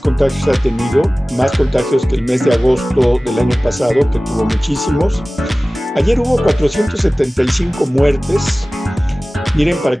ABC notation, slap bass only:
X:1
M:4/4
L:1/16
Q:1/4=121
K:F#m
V:1 name="Slap bass" clef=bass
F,, F,,,3 z3 F,, F,, F,,, z F,, F,, F,,, z2 | B,,, B,,3 z3 B,,, z B,, z B,,, z F,, z B,, | D,, A,,,3 z3 D,, D,, A,,, z D,, D,, A,,, z2 | E,, E,,,3 z3 E,, E,, E,,, z E,, E,, E,,, z2 |
F,, F,,,3 z3 F,, F,, F,,, z F,, F,, F,,, z2 |]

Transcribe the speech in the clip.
contagios ha tenido, más contagios que el mes de agosto del año pasado, que tuvo muchísimos. Ayer hubo 475 muertes. Miren, para